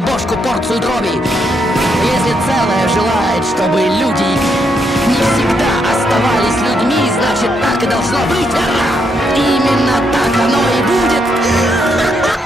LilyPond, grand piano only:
\new Staff \with { instrumentName = "Grand piano" } { \time 4/4 \key ees \minor \tempo 4 = 59 b,,16 fis16 dis'16 fis'16 dis'16 fis'16 fis16 fis,16 fis16 fis,16 dis'16 fis'16 dis'16 fis'16 fis16 fis,16 | des,16 ces'16 des'16 f'16 ces''16 f'16 ces'16 aes,16 ces16 aes,16 des'16 f'16 ces''16 f'16 ces16 aes,16 | ees,16 bes16 des'16 ges'16 bes'16 ges'16 bes16 bes,16 bes16 bes,16 des'16 ges'16 bes'16 ges'16 bes16 bes,16 | }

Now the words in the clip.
бошку порцию дроби. Если целое желает, чтобы люди не всегда оставались людьми, значит, так и должно быть, верно? Именно так оно и будет.